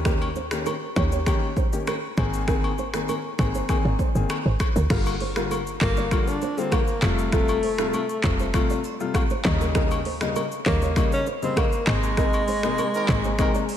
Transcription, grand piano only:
0.05 D#3 A#3 C#4 G4
0.51 D#3 A#3 C#4 G4
0.96 D#3 A#3 C#4 G4
1.26 D#3 A#3 C#4 G4
1.72 D#3 A#3 C#4 G4
2.17 D#3 A#3 C4 G#4
2.47 D#3 A#3 C4 G#4
2.94 D#3 A#3 C4 G#4
3.39 D#3 A#3 C4 G#4
3.69 D#3 A#3 C4 G#4
4.15 D#3 A#3 C4 G#4
4.90 D3 G3 A#3 F4
5.36 D3 G3 A#3 F4
5.81 D3 G3 A#3 F4
6.11 D3 G3 A#3 F4
6.57 D3 G3 A#3 F4
7.02 C3 G3 A3 F4
7.32 C3 G3 A3 F4
7.79 C3 G3 A3 F4
8.23 C3 G3 A3 F4
8.54 C3 G3 A3 F4
9.00 C3 G3 A3 F4
9.45 C#3 G3 A#3 D#4
9.75 C#3 G3 A#3 D#4
10.21 C#3 G3 A#3 D#4
10.66 C#3 G3 A#3 D#4
10.96 C#3 G3 A#3 D#4
11.42 C#3 G3 A#3 D#4
11.87 C3 G#3 A#3 D#4
12.17 C3 G#3 A#3 D#4
12.63 C3 G#3 A#3 D#4
13.08 C3 G#3 A#3 D#4
13.39 C3 G#3 A#3 D#4

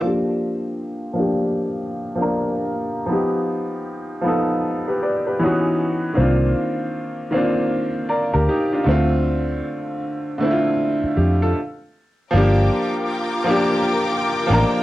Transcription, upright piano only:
Already playing: F4 A4
0.01 F3 A#3
0.05 D4 G4
1.13 F3 A#3
1.17 D4 G4
2.15 F3 A#3
2.20 D4 A#4
3.06 F3 B3
3.11 D#4 G4
4.21 F3 B3
4.26 D#4 A4
4.88 G4 B4
5.03 B4 D5
5.27 G4 B4
5.39 E3 B3 C#4
5.45 D#4 F#4
6.14 D#3 A#3 C4
6.19 D4 F4
7.31 D#3 A#3 C4
7.36 D4 F4
8.09 A#4 D5
8.33 G4 A#4
8.49 D#4 G4
8.73 D4 F4
8.84 D3 A3
8.88 C4 F4
10.38 D3 A3
10.43 C4 E4
10.51 F4
11.17 G4
11.42 F4 A4
12.31 F3 A#3
12.35 D4 G4
13.44 F3 A#3
13.48 D4 G4
14.47 F3 A#3
14.51 D4 A#4

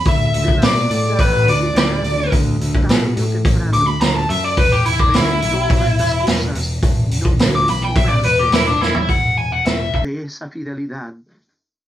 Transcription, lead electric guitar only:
0.08 E5
0.64 D5
1.20 B4
1.49 D5
1.78 D5
3.73 D6
3.87 B5
4.01 A#5
4.15 A5
4.29 E5
4.44 D5
4.58 B4
4.73 G4
4.85 E4
5.00 D4
5.15 E4
7.55 D6
7.70 B5
7.82 G5
7.96 E5
8.09 D5
8.24 B4
8.39 G4
8.53 E4
8.67 D4
8.81 E4
9.09 F#5
9.38 G#5
9.52 F#5
9.66 E5
9.95 E5

